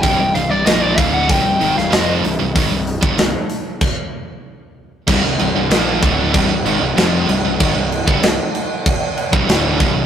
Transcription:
<<
  \new Staff \with { instrumentName = "Lead electric guitar" } { \time 4/4 \key c \minor \tempo 4 = 95 g''8 f''16 d''16 ees''16 d''16 f''16 fis''16 g''8. f''16 ees''8 r8 | r1 | r1 | r1 | }
  \new Staff \with { instrumentName = "Distorted electric guitar" } { \clef bass \time 4/4 \key c \minor <c, g,>16 <c, g,>16 <c, g,>16 <c, g,>16 <bes, f bes>8 <d, a, d>8 <c, g,>16 <c, g,>16 <aes, ees>16 <c, g,>16 <f, c f>8 <c, g,>16 <c, g,>16 | <aes, ees>16 <c, g,>8 <g, d>16 <c, g,>16 r2 r8. | <c, g,>16 <c, g,>16 <c, g,>16 <c, g,>16 <bes, f bes>8 <d, a, d>8 <c, g,>16 <c, g,>16 <aes, ees>16 <c, g,>16 <f, c f>8 <c, g,>16 <c, g,>16 | <aes, ees>16 <c, g,>8 <g, d>16 <c, g,>16 r4. <c, g,>16 <d, a, d>8 <c, g,>16 <c, g,>16 | }
  \new Staff \with { instrumentName = "Distorted electric guitar" } { \clef bass \time 4/4 \key c \minor <c, g,>16 <c, g,>16 <c, g,>16 <c, g,>16 <bes, f bes>8 <d, a, d>8 <c, g,>16 <c, g,>16 <aes, ees>16 <c, g,>16 <f, c f>8 <c, g,>16 <c, g,>16 | <aes, ees>16 <c, g,>8 <g, d>16 <c, g,>16 r2 r8. | <c, g,>16 <c, g,>16 <c, g,>16 <c, g,>16 <bes, f bes>8 <d, a, d>8 <c, g,>16 <c, g,>16 <aes, ees>16 <c, g,>16 <f, c f>8 <c, g,>16 <c, g,>16 | <aes, ees>16 <c, g,>8 <g, d>16 <c, g,>16 r4. <c, g,>16 <d, a, d>8 <c, g,>16 <c, g,>16 | }
  \new Staff \with { instrumentName = "Distorted electric guitar" } { \clef bass \time 4/4 \key c \minor r1 | r1 | <c, g,>16 <c, g,>16 <c, g,>16 <c, g,>16 <bes, f bes>8 <d, a, d>8 <c, g,>16 <c, g,>16 <aes, ees>16 <c, g,>16 <f, c f>8 <c, g,>16 <c, g,>16 | <aes, ees>16 <c, g,>8 <g, d>16 <c, g,>16 r4. <c, g,>16 <d, a, d>8 <c, g,>16 <c, g,>16 | }
  \new Staff \with { instrumentName = "Picked electric bass" } { \clef bass \time 4/4 \key c \minor c,,16 c,,16 c,,16 c,,16 bes,,8 d,,8 c,,16 c,,16 aes,,16 c,,16 f,,8 c,,16 c,,16 | aes,,16 c,,8 g,,16 c,,16 r2 r8. | c,,16 c,,16 c,,16 c,,16 bes,,8 d,,8 c,,16 c,,16 aes,,16 c,,16 f,,8 c,,16 c,,16 | aes,,16 c,,8 g,,16 c,,16 r4. c,,16 d,,8 c,,16 c,,16 | }
  \new DrumStaff \with { instrumentName = "Drums" } \drummode { \time 4/4 <hho bd>8 hho8 <hho sn>8 <hho bd>8 <hho bd>8 hho16 sn16 <hho sn>8 hho8 | <hho bd>8 hho16 bd16 <hho sn>8 hho8 <cymc bd>4 r4 | <cymc bd>8 cymc8 <cymc sn>8 <cymc bd>8 <cymc bd>8 cymc8 <cymc sn>8 cymc8 | <cymc bd>8 cymc16 bd16 <cymc sn>8 cymc8 <cymc bd>8 cymc16 bd16 <cymc sn>8 <cymc bd>8 | }
>>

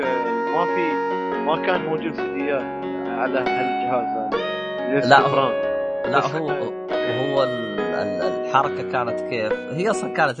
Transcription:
<<
  \new Staff \with { instrumentName = "Steel-string acoustic guitar" } { \time 4/4 \key des \mixolydian \tempo 4 = 70 r1 | ges''4 ees''4 des''2 | ees''8 ees''4. r2 | }
  \new Staff \with { instrumentName = "Harmonica" } { \time 4/4 \key des \mixolydian bes'16 bes'2 r4. r16 | r1 | r1 | }
  \new Staff \with { instrumentName = "Five-string banjo" } { \time 4/4 \key des \mixolydian bes'4 r8 aes'8 bes'8 ges'4 r8 | ges'4 bes'4 aes'4 des''4 | ges'4 aes'4 ges'4 ces''4 | }
  \new Staff \with { instrumentName = "Nylon-string guitar" } { \time 4/4 \key des \mixolydian << { r16 bes16 f'16 des'8. bes16 des'8 bes16 ges'16 des'4~ des'16 | aes4. des'4 aes4 ges'8 | ees'4. ges'4 ees'4 ges'8 | } \\ { ges,4 des16 ges8. ges,4 des16 ges16 bes,16 ces16 | des4 ges4 aes,4 ges4 | ees4 ces'4 ees4 ces'4 | } >> }
  \new Staff \with { instrumentName = "Upright bass" } { \clef bass \time 4/4 \key des \mixolydian ges,2 des,2 | des,2 aes,,2 | ees,2 ges,2 | }
>>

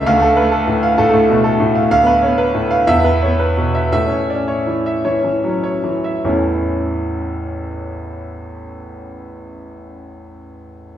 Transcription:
<<
  \new Staff \with { instrumentName = "Grand piano" } { \time 4/4 \key a \major \tempo 4 = 105 << { f''8 r2. r8 | f''8 r4. e''8 r4. | e''8 r2. r8 | <a,, e, e a cis' e'>1~ |
<a,, e, e a cis' e'>1 | } \\ { \tuplet 3/2 { r8 a'8 b'8 a'8 a,8 f''8 a'8 a,8 b,8 a'8 a,8 f''8 } | \tuplet 3/2 { r8 b'8 cis''8 b'8 a,8 f''8 r8 b'8 cis''8 b'8 b,8 e''8 } | \tuplet 3/2 { r8 cis''8 d''8 cis''8 e8 e''8 cis''8 e8 fis8 cis''8 e8 e''8 } | r1 |
r1 | } >> }
  \new Staff \with { instrumentName = "Grand piano" } { \time 4/4 \key a \major d,16 a8 a8 r8. a,16 a8 a8 r8. | d,16 b8 b8 r8. e,16 b8 b8 r8. | a,16 cis'8 cis'8 r8. e16 cis'8 cis'8 r8. | r1 |
r1 | }
>>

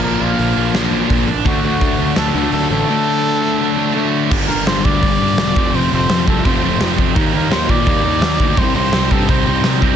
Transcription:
<<
  \new Staff \with { instrumentName = "Muted trumpet" } { \time 4/4 \key g \minor \tempo 4 = 169 bes'8 f''4. r2 | fis'8 fis'4. a'4 a'8 a'8~ | a'2.~ a'8 r8 | r8 bes'8 c''8 d''2~ d''8 |
c''8 c''4 a'8 c''4. r8 | r8 bes'8 c''8 d''2~ d''8 | c''8 c''4 a'8 c''4. r8 | }
  \new Staff \with { instrumentName = "Distorted electric guitar" } { \time 4/4 \key g \minor <bes, f bes>2.~ <bes, f bes>8 r8 | <d a d'>1 | <d a d'>1 | r1 |
r1 | r1 | r1 | }
  \new Staff \with { instrumentName = "Distorted electric guitar" } { \clef bass \time 4/4 \key g \minor <bes, d f bes d'>4. <bes, d f bes d'>2 r8 | <d fis a d'>2 <d fis a d'>2 | <d fis a d'>2 <d fis a d'>2 | <g, d g bes d'>8 <g, d g bes d'>8 <g, d g bes d'>8 <g, d g bes d'>8 <g, d g bes d'>8 <g, d g bes d'>8 <g, d g bes d'>8 <f, c f a c'>8 |
<f, c f a c'>8 <f, c f a c'>8 <f, c f a c'>8 <f, c f a c'>8 <f, c f a c'>8 <f, c f a c'>8 <f, c f a c'>8 <f, c f a c'>8 | <ees g bes ees'>8 <ees g bes ees'>8 <ees g bes ees'>8 <ees g bes ees'>8 <ees g bes ees'>8 <ees g bes ees'>8 <ees g bes ees'>8 <ees g bes ees'>8 | <c g c' ees'>8 <c g c' ees'>8 <c g c' ees'>8 <c g c' ees'>8 <c g c' ees'>8 <c g c' ees'>8 <c g c' ees'>8 <c g c' ees'>8 | }
  \new Staff \with { instrumentName = "Distorted electric guitar" } { \clef bass \time 4/4 \key g \minor <bes, f bes>2 <bes, f bes>8 <bes, f bes>4 r8 | <d a d'>2~ <d a d'>8 <d a d'>8 <d a d'>4 | <d a d'>2~ <d a d'>8 <d a d'>8 <d a d'>4 | <g, d g>8 <g, d g>8 <g, d g>8 <g, d g>8 <g, d g>8 <g, d g>8 <g, d g>8 <f, c f>8 |
<f, c f>8 <f, c f>8 <f, c f>8 <f, c f>8 <f, c f>8 <f, c f>8 <f, c f>8 <f, c f>8 | <ees bes ees'>8 <ees bes ees'>8 <ees bes ees'>8 <ees bes ees'>8 <ees bes ees'>8 <ees bes ees'>8 <ees bes ees'>8 <ees bes ees'>8 | <c g c'>8 <c g c'>8 <c g c'>8 <c g c'>8 <c g c'>8 <c g c'>8 <c g c'>8 <c g c'>8 | }
  \new Staff \with { instrumentName = "Picked electric bass" } { \clef bass \time 4/4 \key g \minor bes,,8 bes,,8 bes,,8 bes,,8 bes,,8 bes,,8 bes,,8 bes,,8 | d,8 d,8 d,8 d,8 d,8 d,8 d,8 a,,8 | r1 | g,,8 g,,8 g,,8 d,8 g,,8 g,,8 e,,8 f,,8 |
f,,8 f,,8 f,,8 c,8 f,,8 f,,8 f,,8 f,8 | ees,8 ees,8 ees,8 bes,8 ees,8 ees,8 ees,8 d,8 | c,8 c,8 c,8 g,8 c,8 c,8 c,8 c,8 | }
  \new DrumStaff \with { instrumentName = "Drums" } \drummode { \time 4/4 r4 hho4 <hho sn>4 <hho bd>4 | <hho bd>4 <hho bd>4 <hho sn>4 hho4 | r4 r4 r4 r4 | <cymc bd>4 <hho sn>8 bd8 <hho bd>4 <hho sn>8 bd8 |
hho4 <hho sn>8 bd8 <hho bd>4 <hho sn>8 bd8 | <hho bd>4 <hho sn>8 bd8 <hho bd>4 <hho sn>8 bd8 | <hho bd>4 <hho sn>8 bd8 <hho bd>4 <hho sn>8 bd8 | }
>>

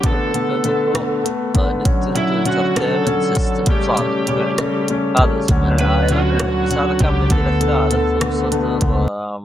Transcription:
<<
  \new Staff \with { instrumentName = "Lead electric guitar" } { \time 6/8 \key d \major \tempo 4. = 66 a'2 r4 | r8 e'8 fis'8 a'4. | g'2 r4 | r8 b'8 fis'4. g'8 |
a'2 r4 | }
  \new Staff \with { instrumentName = "Grand piano" } { \time 6/8 \key d \major <d a b>8 <d a b>8 <d a b>8 <d a b>8 <a b>8 <d a b>8 | <d fis cis'>8 <d fis cis'>8 <d fis cis'>8 <d fis cis'>8 <d fis cis'>8 <d fis cis'>8 | <cis g a cis'>8 <cis g a cis'>8 <cis g a cis'>8 <cis g a cis'>8 <cis g a cis'>8 <cis g a cis'>8 | <d fis cis'>8 <d fis cis'>8 <d fis cis'>8 <d fis cis'>8 <d fis cis'>8 <d fis cis'>8 |
<d a b>8 <d a b>8 <d a b>8 <d a b>8 <d a b>8 <d a b>8 | }
  \new Staff \with { instrumentName = "Fingered electric bass" } { \clef bass \time 6/8 \key d \major r2. | r2. | r2. | d,2~ d,8 cis,8 |
d,2~ d,8 cis,8 | }
  \new DrumStaff \with { instrumentName = "Drums" } \drummode { \time 6/8 <hh bd>8 hh8 hh8 <hh ss>8 hh8 <hh bd>8 | <hh bd>8 hh8 hh8 <hh ss>8 hh8 <hh bd>8 | <hh bd>8 hh8 hh8 <hh ss>8 hh8 <hh bd>8 | <hh bd>8 hh8 hh8 <hh ss>8 hh8 <hh bd>8 |
<hh bd>8 hh8 hh8 <hh ss>8 hh8 <hh bd>8 | }
>>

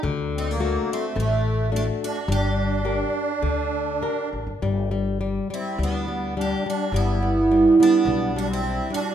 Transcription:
<<
  \new Staff \with { instrumentName = "Twelve-string acoustic guitar" } { \time 4/4 \key g \minor \tempo 4 = 106 r8 ees'16 d'8. c'8 d'4 d'8 fis'8 | g'2.~ g'8 r8 | \key g \major r4. e'8 d'4 g'8 fis'8 | e'4. d'4 fis'16 e'8. fis'8 | }
  \new Staff \with { instrumentName = "Accordion" } { \time 4/4 \key g \minor r8 c'16 bes8. a8 a4 a8 d'8 | d'2.~ d'8 r8 | \key g \major r4. c'8 b4 d'8 d'8 | b4. b4 d'16 c'8. d'8 | }
  \new Staff \with { instrumentName = "Nylon-string guitar" } { \clef bass \time 4/4 \key g \minor d4 <a d' fis'>4 a4 <a d' fis'>4 | g4 <d' g' bes'>4 d4 <d' g' bes'>4 | \key g \major g8 g8 g8 g8 g8 g8 g8 g8 | g8 g8 g8 g8 g8 g8 g8 g8 | }
  \new Staff \with { instrumentName = "Upright bass" } { \clef bass \time 4/4 \key g \minor d,2 a,,2 | g,,2 d,4. a,,16 g,,16 | \key g \major g,,2 d,2 | g,,2 b,,2 | }
>>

